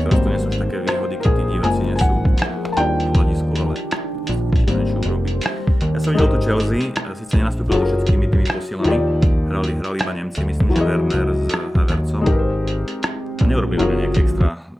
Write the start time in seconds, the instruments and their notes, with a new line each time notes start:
Already playing: felt piano D#3 F#3 G#3 C#5 D#5 E5
0.11 analog synth bass G#1, felt piano G3 A#3 C4 C5, ambient pad A#3 A#4 C5 G5, kick, closed hi-hat
0.52 closed hi-hat
0.87 felt piano C5, finger snap, cross-stick, closed hi-hat
1.20 felt piano A#4, closed hi-hat
1.25 analog synth bass A#1, felt piano G#4, kick
1.63 analog synth bass F#1, ambient pad F3 G#4 A#4, felt piano F3 G#3 A#3 G#5, closed hi-hat
1.96 felt piano G#5, closed hi-hat
2.01 analog synth bass G#1, felt piano F#5, kick
2.25 kick
2.38 finger snap, closed hi-hat
2.42 cross-stick
2.72 ambient pad D#3 D4, felt piano A5
2.77 analog synth bass D#2, felt piano F3 G3 D4 G5, ambient pad G4, closed hi-hat
3.00 closed hi-hat
3.15 kick, closed hi-hat
3.56 closed hi-hat
3.76 closed hi-hat
3.91 finger snap, cross-stick, closed hi-hat
4.27 analog synth bass A#1, closed hi-hat
4.53 kick, closed hi-hat
4.66 analog synth bass G#1, ambient pad G3 G4 A#4 C5, felt piano G3 A#3 C4, closed hi-hat
5.03 analog synth bass F1, closed hi-hat
5.28 closed hi-hat
5.41 finger snap, closed hi-hat
5.46 cross-stick
5.67 kick
5.81 analog synth bass D#2, closed hi-hat
6.04 closed hi-hat
6.14 felt piano G#3 D#4
6.19 analog synth bass G#1, felt piano G4, kick, closed hi-hat
6.23 felt piano A#4 C5
6.60 closed hi-hat
6.81 closed hi-hat
6.96 finger snap, cross-stick, closed hi-hat
7.31 analog synth bass A#1, kick, closed hi-hat
7.69 analog synth bass F#1, felt piano F#3 C#4 F4, closed hi-hat
7.74 felt piano G#4 A4
7.82 felt piano A#4
8.07 analog synth bass G#1, kick, closed hi-hat
8.33 kick
8.45 finger snap, closed hi-hat
8.50 cross-stick
8.80 felt piano F3 D#4
8.84 analog synth bass D#2, felt piano F4 G4, cross-stick, closed hi-hat
8.91 felt piano D5
9.22 kick, closed hi-hat
9.64 closed hi-hat
9.84 closed hi-hat
9.99 finger snap, cross-stick, closed hi-hat
10.35 analog synth bass D2, closed hi-hat
10.60 kick
10.69 felt piano F#3 E4
10.75 analog synth bass E2, felt piano F#4 G#4, closed hi-hat
10.81 felt piano D#5
11.10 analog synth bass C#2, closed hi-hat
11.49 finger snap, closed hi-hat
11.54 cross-stick
11.75 kick
11.88 analog synth bass D#2, cross-stick, closed hi-hat
12.21 felt piano G#3 D#4
12.26 analog synth bass G#1, ambient pad G#3 C4 G4, felt piano G4 A#4, kick, closed hi-hat
12.32 felt piano B4
12.39 felt piano C5
12.68 closed hi-hat
12.88 closed hi-hat
13.03 finger snap, cross-stick, closed hi-hat
13.39 analog synth bass A#1, kick, closed hi-hat
13.77 analog synth bass F#1, felt piano F#3 C#4 F4, ambient pad F#3 F4 G#4 A#4, closed hi-hat
13.81 felt piano G#4 A#4
14.14 analog synth bass G#1, kick, closed hi-hat
14.41 kick